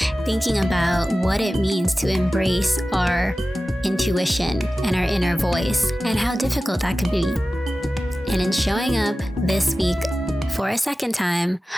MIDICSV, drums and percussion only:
0, 0, Header, 1, 2, 480
1, 0, Start_track
1, 0, Key_signature, 4, "minor"
1, 0, Tempo, 612245
1, 10, Time_signature, 4, 2, 24, 8
1, 8311, End_track
2, 0, Start_track
2, 0, Title_t, "Drums"
2, 8, Note_on_c, 9, 36, 107
2, 11, Note_on_c, 9, 42, 46
2, 17, Note_on_c, 9, 82, 45
2, 86, Note_off_c, 9, 36, 0
2, 89, Note_off_c, 9, 42, 0
2, 95, Note_off_c, 9, 82, 0
2, 141, Note_on_c, 9, 62, 57
2, 153, Note_on_c, 9, 82, 24
2, 220, Note_off_c, 9, 62, 0
2, 231, Note_off_c, 9, 82, 0
2, 255, Note_on_c, 9, 82, 82
2, 333, Note_off_c, 9, 82, 0
2, 383, Note_on_c, 9, 62, 72
2, 384, Note_on_c, 9, 42, 56
2, 390, Note_on_c, 9, 82, 34
2, 462, Note_off_c, 9, 42, 0
2, 462, Note_off_c, 9, 62, 0
2, 468, Note_off_c, 9, 82, 0
2, 488, Note_on_c, 9, 36, 110
2, 490, Note_on_c, 9, 26, 77
2, 490, Note_on_c, 9, 42, 45
2, 490, Note_on_c, 9, 75, 75
2, 496, Note_on_c, 9, 82, 44
2, 567, Note_off_c, 9, 36, 0
2, 568, Note_off_c, 9, 26, 0
2, 568, Note_off_c, 9, 42, 0
2, 568, Note_off_c, 9, 75, 0
2, 574, Note_off_c, 9, 82, 0
2, 622, Note_on_c, 9, 64, 97
2, 630, Note_on_c, 9, 82, 22
2, 700, Note_off_c, 9, 64, 0
2, 709, Note_off_c, 9, 82, 0
2, 733, Note_on_c, 9, 82, 84
2, 811, Note_off_c, 9, 82, 0
2, 863, Note_on_c, 9, 42, 55
2, 868, Note_on_c, 9, 63, 88
2, 870, Note_on_c, 9, 82, 36
2, 942, Note_off_c, 9, 42, 0
2, 946, Note_off_c, 9, 63, 0
2, 948, Note_off_c, 9, 82, 0
2, 967, Note_on_c, 9, 42, 48
2, 968, Note_on_c, 9, 36, 106
2, 973, Note_on_c, 9, 82, 47
2, 1045, Note_off_c, 9, 42, 0
2, 1046, Note_off_c, 9, 36, 0
2, 1051, Note_off_c, 9, 82, 0
2, 1110, Note_on_c, 9, 82, 22
2, 1189, Note_off_c, 9, 82, 0
2, 1206, Note_on_c, 9, 62, 67
2, 1208, Note_on_c, 9, 75, 79
2, 1214, Note_on_c, 9, 82, 83
2, 1284, Note_off_c, 9, 62, 0
2, 1287, Note_off_c, 9, 75, 0
2, 1293, Note_off_c, 9, 82, 0
2, 1345, Note_on_c, 9, 42, 57
2, 1351, Note_on_c, 9, 82, 34
2, 1424, Note_off_c, 9, 42, 0
2, 1430, Note_off_c, 9, 82, 0
2, 1447, Note_on_c, 9, 36, 112
2, 1450, Note_on_c, 9, 42, 46
2, 1457, Note_on_c, 9, 82, 45
2, 1525, Note_off_c, 9, 36, 0
2, 1529, Note_off_c, 9, 42, 0
2, 1535, Note_off_c, 9, 82, 0
2, 1580, Note_on_c, 9, 62, 65
2, 1590, Note_on_c, 9, 64, 92
2, 1590, Note_on_c, 9, 82, 23
2, 1658, Note_off_c, 9, 62, 0
2, 1668, Note_off_c, 9, 64, 0
2, 1668, Note_off_c, 9, 82, 0
2, 1686, Note_on_c, 9, 26, 75
2, 1692, Note_on_c, 9, 82, 85
2, 1765, Note_off_c, 9, 26, 0
2, 1771, Note_off_c, 9, 82, 0
2, 1823, Note_on_c, 9, 42, 56
2, 1829, Note_on_c, 9, 82, 34
2, 1902, Note_off_c, 9, 42, 0
2, 1908, Note_off_c, 9, 82, 0
2, 1926, Note_on_c, 9, 42, 45
2, 1926, Note_on_c, 9, 75, 77
2, 1928, Note_on_c, 9, 36, 114
2, 1932, Note_on_c, 9, 82, 49
2, 2004, Note_off_c, 9, 42, 0
2, 2004, Note_off_c, 9, 75, 0
2, 2006, Note_off_c, 9, 36, 0
2, 2010, Note_off_c, 9, 82, 0
2, 2066, Note_on_c, 9, 62, 51
2, 2067, Note_on_c, 9, 82, 23
2, 2145, Note_off_c, 9, 62, 0
2, 2145, Note_off_c, 9, 82, 0
2, 2171, Note_on_c, 9, 82, 78
2, 2249, Note_off_c, 9, 82, 0
2, 2302, Note_on_c, 9, 42, 55
2, 2302, Note_on_c, 9, 62, 65
2, 2308, Note_on_c, 9, 82, 34
2, 2380, Note_off_c, 9, 42, 0
2, 2381, Note_off_c, 9, 62, 0
2, 2387, Note_off_c, 9, 82, 0
2, 2407, Note_on_c, 9, 26, 81
2, 2407, Note_on_c, 9, 42, 42
2, 2408, Note_on_c, 9, 36, 107
2, 2413, Note_on_c, 9, 82, 44
2, 2486, Note_off_c, 9, 26, 0
2, 2486, Note_off_c, 9, 36, 0
2, 2486, Note_off_c, 9, 42, 0
2, 2492, Note_off_c, 9, 82, 0
2, 2551, Note_on_c, 9, 82, 23
2, 2630, Note_off_c, 9, 82, 0
2, 2649, Note_on_c, 9, 75, 78
2, 2656, Note_on_c, 9, 82, 78
2, 2728, Note_off_c, 9, 75, 0
2, 2734, Note_off_c, 9, 82, 0
2, 2781, Note_on_c, 9, 63, 87
2, 2784, Note_on_c, 9, 42, 58
2, 2790, Note_on_c, 9, 82, 36
2, 2860, Note_off_c, 9, 63, 0
2, 2863, Note_off_c, 9, 42, 0
2, 2869, Note_off_c, 9, 82, 0
2, 2888, Note_on_c, 9, 36, 105
2, 2889, Note_on_c, 9, 42, 47
2, 2895, Note_on_c, 9, 82, 48
2, 2966, Note_off_c, 9, 36, 0
2, 2968, Note_off_c, 9, 42, 0
2, 2974, Note_off_c, 9, 82, 0
2, 3030, Note_on_c, 9, 82, 21
2, 3108, Note_off_c, 9, 82, 0
2, 3137, Note_on_c, 9, 82, 80
2, 3216, Note_off_c, 9, 82, 0
2, 3267, Note_on_c, 9, 42, 53
2, 3273, Note_on_c, 9, 82, 37
2, 3345, Note_off_c, 9, 42, 0
2, 3351, Note_off_c, 9, 82, 0
2, 3368, Note_on_c, 9, 36, 112
2, 3374, Note_on_c, 9, 42, 44
2, 3374, Note_on_c, 9, 75, 82
2, 3380, Note_on_c, 9, 82, 47
2, 3447, Note_off_c, 9, 36, 0
2, 3452, Note_off_c, 9, 42, 0
2, 3452, Note_off_c, 9, 75, 0
2, 3458, Note_off_c, 9, 82, 0
2, 3515, Note_on_c, 9, 82, 23
2, 3594, Note_off_c, 9, 82, 0
2, 3612, Note_on_c, 9, 26, 84
2, 3618, Note_on_c, 9, 82, 87
2, 3691, Note_off_c, 9, 26, 0
2, 3697, Note_off_c, 9, 82, 0
2, 3739, Note_on_c, 9, 64, 92
2, 3748, Note_on_c, 9, 42, 52
2, 3754, Note_on_c, 9, 82, 35
2, 3817, Note_off_c, 9, 64, 0
2, 3826, Note_off_c, 9, 42, 0
2, 3832, Note_off_c, 9, 82, 0
2, 3848, Note_on_c, 9, 36, 117
2, 3854, Note_on_c, 9, 42, 46
2, 3860, Note_on_c, 9, 82, 48
2, 3927, Note_off_c, 9, 36, 0
2, 3932, Note_off_c, 9, 42, 0
2, 3939, Note_off_c, 9, 82, 0
2, 3982, Note_on_c, 9, 62, 55
2, 3993, Note_on_c, 9, 82, 22
2, 4061, Note_off_c, 9, 62, 0
2, 4072, Note_off_c, 9, 82, 0
2, 4089, Note_on_c, 9, 75, 79
2, 4095, Note_on_c, 9, 82, 76
2, 4167, Note_off_c, 9, 75, 0
2, 4174, Note_off_c, 9, 82, 0
2, 4227, Note_on_c, 9, 62, 64
2, 4228, Note_on_c, 9, 42, 53
2, 4234, Note_on_c, 9, 82, 34
2, 4306, Note_off_c, 9, 42, 0
2, 4306, Note_off_c, 9, 62, 0
2, 4312, Note_off_c, 9, 82, 0
2, 4329, Note_on_c, 9, 36, 105
2, 4333, Note_on_c, 9, 26, 77
2, 4333, Note_on_c, 9, 42, 42
2, 4339, Note_on_c, 9, 82, 46
2, 4407, Note_off_c, 9, 36, 0
2, 4411, Note_off_c, 9, 26, 0
2, 4411, Note_off_c, 9, 42, 0
2, 4417, Note_off_c, 9, 82, 0
2, 4466, Note_on_c, 9, 64, 107
2, 4476, Note_on_c, 9, 82, 23
2, 4545, Note_off_c, 9, 64, 0
2, 4554, Note_off_c, 9, 82, 0
2, 4578, Note_on_c, 9, 82, 83
2, 4656, Note_off_c, 9, 82, 0
2, 4708, Note_on_c, 9, 42, 57
2, 4714, Note_on_c, 9, 82, 35
2, 4715, Note_on_c, 9, 63, 90
2, 4786, Note_off_c, 9, 42, 0
2, 4792, Note_off_c, 9, 82, 0
2, 4793, Note_off_c, 9, 63, 0
2, 4809, Note_on_c, 9, 36, 109
2, 4812, Note_on_c, 9, 42, 44
2, 4812, Note_on_c, 9, 75, 83
2, 4818, Note_on_c, 9, 82, 47
2, 4887, Note_off_c, 9, 36, 0
2, 4891, Note_off_c, 9, 42, 0
2, 4891, Note_off_c, 9, 75, 0
2, 4897, Note_off_c, 9, 82, 0
2, 4953, Note_on_c, 9, 82, 22
2, 5032, Note_off_c, 9, 82, 0
2, 5046, Note_on_c, 9, 62, 58
2, 5047, Note_on_c, 9, 63, 35
2, 5058, Note_on_c, 9, 82, 83
2, 5124, Note_off_c, 9, 62, 0
2, 5126, Note_off_c, 9, 63, 0
2, 5137, Note_off_c, 9, 82, 0
2, 5187, Note_on_c, 9, 42, 56
2, 5193, Note_on_c, 9, 82, 35
2, 5265, Note_off_c, 9, 42, 0
2, 5271, Note_off_c, 9, 82, 0
2, 5289, Note_on_c, 9, 36, 109
2, 5291, Note_on_c, 9, 42, 46
2, 5297, Note_on_c, 9, 82, 47
2, 5367, Note_off_c, 9, 36, 0
2, 5370, Note_off_c, 9, 42, 0
2, 5376, Note_off_c, 9, 82, 0
2, 5418, Note_on_c, 9, 62, 63
2, 5419, Note_on_c, 9, 64, 81
2, 5431, Note_on_c, 9, 82, 21
2, 5496, Note_off_c, 9, 62, 0
2, 5498, Note_off_c, 9, 64, 0
2, 5509, Note_off_c, 9, 82, 0
2, 5527, Note_on_c, 9, 26, 75
2, 5527, Note_on_c, 9, 75, 76
2, 5533, Note_on_c, 9, 82, 81
2, 5605, Note_off_c, 9, 26, 0
2, 5605, Note_off_c, 9, 75, 0
2, 5612, Note_off_c, 9, 82, 0
2, 5666, Note_on_c, 9, 42, 51
2, 5672, Note_on_c, 9, 82, 31
2, 5744, Note_off_c, 9, 42, 0
2, 5750, Note_off_c, 9, 82, 0
2, 5769, Note_on_c, 9, 36, 110
2, 5771, Note_on_c, 9, 42, 43
2, 5777, Note_on_c, 9, 82, 48
2, 5847, Note_off_c, 9, 36, 0
2, 5850, Note_off_c, 9, 42, 0
2, 5856, Note_off_c, 9, 82, 0
2, 5901, Note_on_c, 9, 62, 44
2, 5912, Note_on_c, 9, 82, 23
2, 5979, Note_off_c, 9, 62, 0
2, 5990, Note_off_c, 9, 82, 0
2, 6009, Note_on_c, 9, 75, 79
2, 6015, Note_on_c, 9, 82, 77
2, 6088, Note_off_c, 9, 75, 0
2, 6094, Note_off_c, 9, 82, 0
2, 6135, Note_on_c, 9, 62, 69
2, 6142, Note_on_c, 9, 42, 55
2, 6148, Note_on_c, 9, 82, 33
2, 6214, Note_off_c, 9, 62, 0
2, 6220, Note_off_c, 9, 42, 0
2, 6227, Note_off_c, 9, 82, 0
2, 6246, Note_on_c, 9, 26, 70
2, 6246, Note_on_c, 9, 42, 40
2, 6249, Note_on_c, 9, 36, 94
2, 6252, Note_on_c, 9, 82, 40
2, 6325, Note_off_c, 9, 26, 0
2, 6325, Note_off_c, 9, 42, 0
2, 6327, Note_off_c, 9, 36, 0
2, 6331, Note_off_c, 9, 82, 0
2, 6388, Note_on_c, 9, 82, 23
2, 6466, Note_off_c, 9, 82, 0
2, 6494, Note_on_c, 9, 82, 83
2, 6573, Note_off_c, 9, 82, 0
2, 6617, Note_on_c, 9, 63, 85
2, 6621, Note_on_c, 9, 42, 59
2, 6627, Note_on_c, 9, 82, 34
2, 6696, Note_off_c, 9, 63, 0
2, 6700, Note_off_c, 9, 42, 0
2, 6706, Note_off_c, 9, 82, 0
2, 6726, Note_on_c, 9, 42, 48
2, 6726, Note_on_c, 9, 75, 84
2, 6729, Note_on_c, 9, 36, 108
2, 6732, Note_on_c, 9, 82, 48
2, 6804, Note_off_c, 9, 42, 0
2, 6804, Note_off_c, 9, 75, 0
2, 6807, Note_off_c, 9, 36, 0
2, 6810, Note_off_c, 9, 82, 0
2, 6867, Note_on_c, 9, 82, 21
2, 6946, Note_off_c, 9, 82, 0
2, 6970, Note_on_c, 9, 82, 82
2, 7048, Note_off_c, 9, 82, 0
2, 7102, Note_on_c, 9, 42, 55
2, 7108, Note_on_c, 9, 82, 34
2, 7180, Note_off_c, 9, 42, 0
2, 7187, Note_off_c, 9, 82, 0
2, 7207, Note_on_c, 9, 42, 46
2, 7208, Note_on_c, 9, 36, 97
2, 7213, Note_on_c, 9, 82, 49
2, 7285, Note_off_c, 9, 42, 0
2, 7286, Note_off_c, 9, 36, 0
2, 7291, Note_off_c, 9, 82, 0
2, 7350, Note_on_c, 9, 82, 22
2, 7429, Note_off_c, 9, 82, 0
2, 7447, Note_on_c, 9, 26, 73
2, 7447, Note_on_c, 9, 75, 77
2, 7453, Note_on_c, 9, 82, 77
2, 7526, Note_off_c, 9, 26, 0
2, 7526, Note_off_c, 9, 75, 0
2, 7532, Note_off_c, 9, 82, 0
2, 7581, Note_on_c, 9, 64, 85
2, 7585, Note_on_c, 9, 42, 51
2, 7592, Note_on_c, 9, 82, 32
2, 7659, Note_off_c, 9, 64, 0
2, 7664, Note_off_c, 9, 42, 0
2, 7670, Note_off_c, 9, 82, 0
2, 7687, Note_on_c, 9, 36, 98
2, 7688, Note_on_c, 9, 42, 43
2, 7694, Note_on_c, 9, 82, 44
2, 7765, Note_off_c, 9, 36, 0
2, 7766, Note_off_c, 9, 42, 0
2, 7773, Note_off_c, 9, 82, 0
2, 7815, Note_on_c, 9, 62, 52
2, 7829, Note_on_c, 9, 82, 21
2, 7893, Note_off_c, 9, 62, 0
2, 7907, Note_off_c, 9, 82, 0
2, 7934, Note_on_c, 9, 82, 75
2, 8012, Note_off_c, 9, 82, 0
2, 8053, Note_on_c, 9, 62, 68
2, 8064, Note_on_c, 9, 42, 54
2, 8070, Note_on_c, 9, 82, 31
2, 8131, Note_off_c, 9, 62, 0
2, 8142, Note_off_c, 9, 42, 0
2, 8149, Note_off_c, 9, 82, 0
2, 8167, Note_on_c, 9, 26, 73
2, 8167, Note_on_c, 9, 36, 99
2, 8167, Note_on_c, 9, 42, 44
2, 8167, Note_on_c, 9, 75, 84
2, 8173, Note_on_c, 9, 82, 39
2, 8246, Note_off_c, 9, 26, 0
2, 8246, Note_off_c, 9, 36, 0
2, 8246, Note_off_c, 9, 42, 0
2, 8246, Note_off_c, 9, 75, 0
2, 8252, Note_off_c, 9, 82, 0
2, 8311, End_track
0, 0, End_of_file